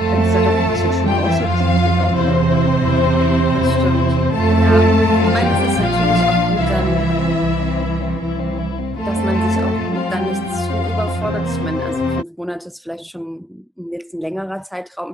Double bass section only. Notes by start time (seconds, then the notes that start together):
Already playing: F2
0.69 F2
1.42 F2
2.13 E2
2.82 E2
3.54 E2
4.34 F2
5.05 F2
5.78 A#1
6.57 C2
7.40 C2
8.19 C2
8.97 F2
9.74 F2
10.48 F2
11.24 E2
11.98 E2